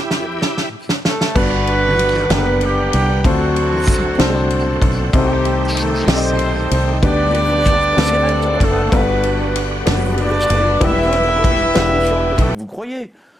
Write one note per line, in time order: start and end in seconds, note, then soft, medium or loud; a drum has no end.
0.00 0.69 E4 medium
0.00 0.69 G4 medium
0.11 snare medium
0.42 snare medium
0.57 snare soft
0.89 snare medium
1.05 1.35 A3 medium
1.05 1.35 A4 medium
1.05 snare medium
1.21 snare medium
1.35 2.26 G1 loud
1.35 2.26 G2 medium
1.35 3.21 D3 medium
1.35 3.21 G3 medium
1.35 2.26 G3 medium
1.35 2.25 B3 medium
1.35 3.21 B3 medium
1.35 2.31 B3 loud
1.35 2.26 D4 medium
1.35 2.28 D4 medium
1.35 2.26 F#4 medium
1.35 2.28 F#4 medium
1.35 2.26 B4 medium
1.35 2.31 B4 loud
1.35 3.21 F#5 medium
1.35 kick loud
1.35 crash medium
1.67 ride soft
1.99 ride medium
2.30 2.89 F#1 medium
2.30 3.20 B3 medium
2.30 2.61 B3 medium
2.30 3.20 D4 medium
2.30 3.21 G4 medium
2.30 2.37 A#4 medium
2.30 2.61 B4 medium
2.30 3.20 F#5 medium
2.30 snare loud
2.30 ride medium
2.38 3.24 B4 medium
2.61 3.26 G3 medium
2.61 3.22 B3 medium
2.61 3.22 D4 medium
2.61 3.26 G4 loud
2.61 ride soft
2.93 3.22 C2 medium
2.93 ride medium
3.24 4.15 D2 medium
3.24 4.15 D3 medium
3.24 5.10 D3 medium
3.24 4.79 F#3 medium
3.24 5.10 A3 medium
3.24 4.80 A3 medium
3.24 4.14 C4 medium
3.24 5.11 C4 medium
3.24 4.79 C4 medium
3.24 4.15 D4 medium
3.24 3.31 F4 medium
3.24 5.10 F#4 medium
3.24 4.79 F#4 medium
3.24 4.15 A4 medium
3.24 4.15 C5 medium
3.24 kick loud
3.24 ride medium
3.31 4.17 F#4 medium
3.56 ride soft
3.87 kick loud
3.87 ride medium
4.18 4.78 C2 medium
4.18 5.08 C4 medium
4.18 5.09 D4 medium
4.18 5.09 F#4 medium
4.18 5.09 A4 medium
4.18 5.09 C5 loud
4.18 snare loud
4.18 ride medium
4.50 ride soft
4.82 5.11 B1 loud
4.82 kick medium
4.82 ride medium
5.13 6.04 C2 loud
5.13 6.04 C3 medium
5.13 6.99 D#3 medium
5.13 5.74 G3 medium
5.13 6.98 A3 medium
5.13 6.99 C4 medium
5.13 6.03 C4 medium
5.13 6.03 D#4 medium
5.13 6.06 D#4 medium
5.13 6.98 G4 medium
5.13 6.04 G4 medium
5.13 5.74 G4 medium
5.13 6.04 A4 medium
5.13 6.04 C5 medium
5.13 kick loud
5.13 ride medium
5.45 ride soft
5.77 6.09 A3 medium
5.77 6.09 A4 medium
5.77 ride medium
6.07 6.67 B1 medium
6.07 6.98 C4 medium
6.07 6.98 D#4 medium
6.07 6.98 G4 medium
6.07 6.99 A4 medium
6.07 6.16 D5 medium
6.07 snare loud
6.07 ride medium
6.12 7.00 C4 medium
6.12 7.00 D#4 medium
6.12 7.00 A4 medium
6.12 7.00 C5 medium
6.16 7.02 D#5 medium
6.39 ride soft
6.71 7.00 C2 medium
6.71 ride medium
7.02 7.93 D2 medium
7.02 7.96 D3 medium
7.02 7.93 D3 medium
7.02 7.97 G3 medium
7.02 7.92 B3 medium
7.02 7.97 B3 medium
7.02 7.93 D4 medium
7.02 7.97 G4 medium
7.02 7.93 G4 medium
7.02 7.93 B4 medium
7.02 7.93 D5 medium
7.02 kick loud
7.02 ride medium
7.06 8.62 D4 loud
7.06 8.58 G4 medium
7.06 8.58 B4 medium
7.06 8.62 D5 loud
7.34 ride soft
7.66 kick medium
7.66 ride medium
7.97 8.56 D2 loud
7.97 8.91 D3 medium
7.97 8.88 D3 medium
7.97 8.92 A3 medium
7.97 8.87 C4 medium
7.97 8.92 C4 medium
7.97 8.87 D4 medium
7.97 8.04 E4 medium
7.97 8.87 A4 medium
7.97 8.04 B4 medium
7.97 8.87 F#5 medium
7.97 snare loud
7.97 ride medium
8.04 8.91 D5 loud
8.04 8.95 F#5 medium
8.29 ride soft
8.60 8.89 F#1 medium
8.60 8.93 A3 medium
8.60 8.93 A4 medium
8.60 kick medium
8.60 ride medium
8.92 9.82 G1 medium
8.92 9.83 G2 medium
8.92 10.77 D3 medium
8.92 10.77 G3 medium
8.92 9.82 G3 medium
8.92 9.81 B3 medium
8.92 10.77 B3 medium
8.92 9.61 B3 medium
8.92 9.82 D4 medium
8.92 9.83 D4 medium
8.92 10.77 F#4 medium
8.92 9.82 F#4 medium
8.92 9.83 F#4 medium
8.92 8.99 A4 medium
8.92 9.61 B4 loud
8.92 kick loud
8.92 ride medium
9.00 9.86 B4 medium
9.23 ride soft
9.56 ride medium
9.86 10.45 F#1 medium
9.86 10.77 G3 medium
9.86 10.76 B3 medium
9.86 10.76 D4 medium
9.86 10.76 F#4 medium
9.86 10.77 D5 medium
9.86 snare loud
9.86 ride medium
9.90 10.17 B3 medium
9.90 10.17 B4 medium
10.18 10.83 D4 loud
10.18 10.78 F#4 medium
10.18 10.78 B4 medium
10.18 10.83 D5 loud
10.18 ride soft
10.50 10.78 F#1 medium
10.50 ride medium
10.80 11.71 E1 loud
10.80 11.71 E3 medium
10.80 12.55 E3 medium
10.80 11.70 B3 medium
10.80 12.55 B3 medium
10.80 11.70 D4 medium
10.80 12.55 D4 medium
10.80 11.70 E4 medium
10.80 12.40 E4 loud
10.80 12.55 G4 medium
10.80 11.71 G4 medium
10.80 12.35 G4 medium
10.80 11.71 B4 medium
10.80 12.35 B4 medium
10.80 12.40 E5 loud
10.80 kick loud
10.80 ride medium
11.12 ride soft
11.44 kick medium
11.44 ride medium
11.75 12.35 E1 loud
11.75 12.55 B3 medium
11.75 12.55 D4 medium
11.75 12.55 E4 medium
11.75 12.55 G4 medium
11.75 12.55 B4 loud
11.75 snare loud
11.75 ride medium
12.06 ride soft
12.38 12.55 B1 loud
12.38 12.55 A3 medium
12.38 12.55 A4 medium
12.38 kick medium
12.38 ride medium